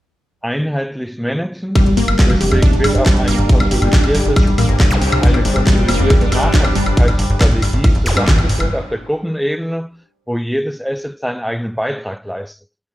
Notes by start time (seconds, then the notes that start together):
1.75 G3 D4, kick, closed hi-hat, ride, high woodblock
1.84 G1 G4 D5, closed hi-hat
1.97 G1 A#3, open hi-hat
2.08 G1, closed hi-hat, high woodblock
2.15 G5
2.19 G3, kick, clap, closed hi-hat, ride
2.30 F1, closed hi-hat, high woodblock
2.41 F1 G4, open hi-hat
2.52 F1, closed hi-hat, high woodblock
2.62 D4, kick, closed hi-hat, ride
2.73 G1, closed hi-hat
2.84 G1 G3, open hi-hat, high woodblock
2.95 G1, closed hi-hat
3.06 G3, kick, clap, closed hi-hat, ride, high woodblock
3.17 G1, closed hi-hat
3.28 G1 A#3, open hi-hat, high woodblock
3.39 G1, closed hi-hat
3.49 G3, kick, closed hi-hat, ride
3.60 G1, closed hi-hat, high woodblock
3.71 G1 G4, open hi-hat
3.82 G1, closed hi-hat, high woodblock
3.93 D4, kick, clap, closed hi-hat, ride
4.04 G1, closed hi-hat, high woodblock
4.15 G1 G3, open hi-hat
4.25 G1, closed hi-hat
4.36 G3, kick, closed hi-hat, ride, high woodblock
4.47 G1 C5, closed hi-hat
4.58 A1 A#3, open hi-hat, high woodblock
4.69 G1, closed hi-hat
4.80 G3, kick, clap, closed hi-hat, ride, high woodblock
4.91 C2, closed hi-hat, zap
5.02 C2 G4, open hi-hat
5.12 C2, closed hi-hat, high woodblock
5.23 G3 D4, kick, closed hi-hat, ride
5.34 G1, closed hi-hat, high woodblock
5.45 G1 G3, open hi-hat
5.56 G1, closed hi-hat, high woodblock
5.67 G3, kick, clap, closed hi-hat, ride
5.78 F1, closed hi-hat
5.88 F1 A#3, open hi-hat, high woodblock
5.99 F1, closed hi-hat
6.10 G3, kick, closed hi-hat, ride, high woodblock
6.21 G1, closed hi-hat
6.32 G1 G4, open hi-hat, high woodblock
6.43 G1, closed hi-hat
6.54 D4, kick, clap, closed hi-hat, ride
6.65 G1, closed hi-hat, high woodblock
6.75 G1 G3, open hi-hat
6.86 G1, closed hi-hat, high woodblock
6.97 kick, closed hi-hat, ride
7.08 G1, closed hi-hat, high woodblock
7.19 G1, open hi-hat
7.30 G1, closed hi-hat
7.41 kick, clap, closed hi-hat, ride, high woodblock
7.52 G1, closed hi-hat
7.62 G1, open hi-hat, high woodblock
7.73 G1, closed hi-hat
7.84 kick, closed hi-hat, ride, high woodblock
7.95 G1, closed hi-hat
8.06 F1, open hi-hat, zap
8.17 G2, high woodblock
8.28 kick, clap, closed hi-hat, ride
8.39 G1, closed hi-hat, high woodblock
8.49 G1, open hi-hat
8.60 G1, closed hi-hat, high woodblock